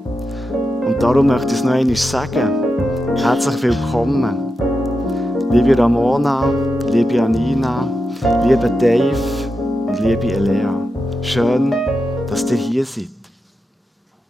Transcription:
X:1
M:4/4
L:1/8
Q:"Swing" 1/4=132
K:Bbm
V:1 name="Grand piano"
z2 [DABd] [Cc] [B,DFB] [A,DFA]2 z | z2 [Ee] [DABd] [Cc] [B,DFB]2 z | z4 [DGBd]3 [B,DFB]- | [B,DFB] z3 [DABd]3 [B,FGB]- |
[B,FGB] z3 [FBdf]3 [DABd]- | [DABd] z2 e d B2 z | z3 e d B2 z |]
V:2 name="Grand piano"
B,,,2 [A,B,D] z F,,,2 [A,B,D] z | F,,,2 [A,B,D] z [F,,,F,,]2 [A,B,D] z | E,,2 [G,DEF] z B,,,2 [G,DEF] z | [B,,,B,,]2 [A,B,D] z F,,,2 [A,B,D] z |
E,,2 [G,DEF] z [B,,,B,,]2 [G,DEF] z | B,,,2 [A,B,D] z F,,,2 [A,B,D] z | F,,,2 [A,B,D] z F,,,2 [A,B,D] z |]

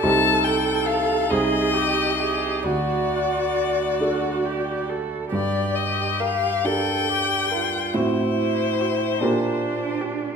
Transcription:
X:1
M:6/8
L:1/16
Q:3/8=46
K:Gm
V:1 name="Violin"
a2 g2 f2 e6 | d8- d2 z2 | d2 e2 f2 g6 | c8- c2 z2 |]
V:2 name="Cello"
A6 _A2 G2 A2 | ^F6 F2 G2 A2 | G6 A2 G2 F2 | =E6 D6 |]
V:3 name="Viola"
A6 _A2 G2 G2 | ^F8- F3 z | z4 B2 z4 B2 | z4 ^F2 z4 G2 |]
V:4 name="Grand piano"
[C,,EGc]6 [C,,E_Ac]6 | D,,6 [D^FA]6 | G,,6 [DGB]6 | [A,,C^Fc]6 [B,,DGB]6 |]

